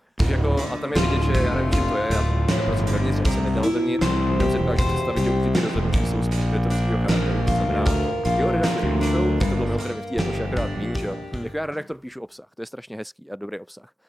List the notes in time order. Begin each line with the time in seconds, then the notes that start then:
0.19 D1 D2, kick, closed hi-hat
0.57 D3, closed hi-hat
0.95 D1 F4, snare, closed hi-hat
1.34 A3, kick, closed hi-hat
1.52 F1
1.72 F4, kick, closed hi-hat
2.10 D1 A3, closed hi-hat
2.48 A2, snare, closed hi-hat
2.68 G1
2.87 D3, closed hi-hat
3.25 C2 C3, kick, closed hi-hat
3.63 E4, closed hi-hat
4.01 C2 C5, snare, closed hi-hat
4.40 G4, kick, closed hi-hat
4.59 E1
4.78 C5, kick, closed hi-hat
5.16 C2 G4, closed hi-hat
5.55 C4, snare, closed hi-hat
5.76 E1
5.93 A#1 A#2, kick, closed hi-hat
6.31 A#2, closed hi-hat
6.70 D4, closed hi-hat
7.08 A#1 A#4, snare, closed hi-hat
7.47 F4, kick, closed hi-hat
7.67 D2
7.85 A#4, kick, closed hi-hat
8.25 A#1 F4, closed hi-hat
8.63 A#3, snare, closed hi-hat
8.83 D2
9.01 D4, closed hi-hat
9.40 G1 G2, kick, closed hi-hat
9.78 A#3, closed hi-hat
10.17 G1 G4, snare, closed hi-hat
10.56 D4, kick, closed hi-hat
10.76 A#1
10.94 G4, kick, closed hi-hat
11.33 G1 D4, kick, closed hi-hat
11.72 G3, snare, closed hi-hat
11.91 C2
12.10 A#3, closed hi-hat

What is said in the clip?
Takže jako, a tam je vidět, že já nevím, čím to je, já tam nepracuji vevnitř, ani jsem nedělal vevnitř, jenom si dokážu představit, že určitý rozhodnutí jsou spíš editorského charakteru, to znamená, jo, redaktoři píšou, tak to bylo mimochodem i v té epoše akorát mín, že jo. Hmm. Jako já redaktor píšu obsah, to je strašně hezký a dobrý obsah.